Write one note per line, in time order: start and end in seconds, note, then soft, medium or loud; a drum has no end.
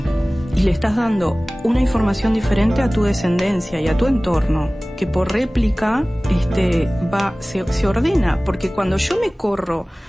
0.00 0.04 C3 medium
0.00 2.44 C3 medium
0.00 0.52 E3 medium
0.00 0.05 G3 medium
0.00 0.06 B3 medium
0.00 1.47 D4 medium
0.00 0.06 E4 medium
0.00 0.07 D5 medium
0.04 0.42 D2 medium
0.04 1.86 C3 medium
0.04 1.86 G3 medium
0.04 1.00 B3 medium
0.04 1.86 B3 medium
0.04 1.01 E4 medium
0.04 1.02 D5 medium
0.04 kick medium
0.53 0.90 D2 loud
0.53 2.43 E3 medium
0.53 kick loud
1.01 1.95 B3 medium
1.01 1.45 A5 medium
1.26 1.43 E2 medium
1.48 2.91 D4 medium
1.48 1.93 G5 medium
1.48 finger snap loud
1.75 1.91 B1 medium
1.75 1.95 E4 medium
1.75 1.95 C5 medium
1.75 kick medium
1.96 2.33 G1 medium
1.96 2.22 A3 medium
1.96 2.21 G4 medium
1.96 2.41 E5 medium
1.96 kick medium
2.22 2.54 B3 soft
2.22 2.68 B4 medium
2.22 2.67 G5 medium
2.43 3.17 A#1 loud
2.43 2.68 A#2 medium
2.43 2.68 F3 medium
2.43 6.24 A#3 medium
2.43 2.68 C4 medium
2.43 2.69 A4 medium
2.43 3.38 C5 medium
2.43 2.69 D5 medium
2.43 kick loud
2.43 closed hi-hat medium
2.69 3.80 A#2 medium
2.69 3.80 F3 medium
2.69 3.81 C4 medium
2.69 3.81 A4 medium
2.69 2.76 E5 medium
2.78 3.85 F5 medium
2.91 4.33 D4 medium
2.91 closed hi-hat medium
3.39 5.29 C5 medium
3.39 finger snap loud
3.39 closed hi-hat medium
3.86 4.23 A1 medium
3.86 5.67 F3 medium
3.86 5.67 A#3 medium
3.86 5.67 C4 medium
3.86 4.80 A4 medium
3.86 5.68 A4 medium
3.86 5.68 D5 medium
3.86 kick medium
3.86 closed hi-hat medium
4.34 4.71 A#1 loud
4.34 6.72 D4 medium
4.34 kick loud
4.34 closed hi-hat medium
4.82 5.76 A4 medium
4.82 closed hi-hat medium
5.07 5.24 D2 medium
5.29 5.40 C2 soft
5.29 6.25 C5 medium
5.29 finger snap loud
5.29 closed hi-hat medium
5.55 5.72 C2 medium
5.55 kick medium
5.77 7.66 A4 medium
5.77 closed hi-hat medium
6.03 6.20 A1 medium
6.24 6.98 A#1 loud
6.24 6.49 A#2 medium
6.24 6.49 F3 medium
6.24 9.31 A#3 medium
6.24 6.49 C4 medium
6.24 6.49 A4 medium
6.24 7.19 C5 medium
6.24 6.50 D5 medium
6.24 kick loud
6.24 closed hi-hat medium
6.50 7.61 A#2 medium
6.50 7.61 F3 medium
6.50 7.62 C4 medium
6.50 7.62 A4 medium
6.50 7.62 E5 medium
6.72 8.15 D4 medium
6.72 closed hi-hat medium
7.20 9.10 C5 medium
7.20 finger snap loud
7.20 closed hi-hat medium
7.67 8.04 C2 loud
7.67 9.31 A#2 medium
7.67 9.31 F3 medium
7.67 9.31 C4 medium
7.67 8.62 A4 medium
7.67 9.31 A4 medium
7.67 9.31 E5 medium
7.67 kick medium
7.67 closed hi-hat medium
8.15 8.52 C2 loud
8.15 9.31 D4 medium
8.15 kick loud
8.15 closed hi-hat medium
8.63 9.31 A4 medium
8.63 closed hi-hat medium
8.88 9.05 D2 medium
9.10 9.31 C5 medium
9.10 finger snap loud
9.10 closed hi-hat medium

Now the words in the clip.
y le estás dando una información diferente a tu descendencia y a tu entorno que por réplica este va se, se ordena. Porque cuando yo me corro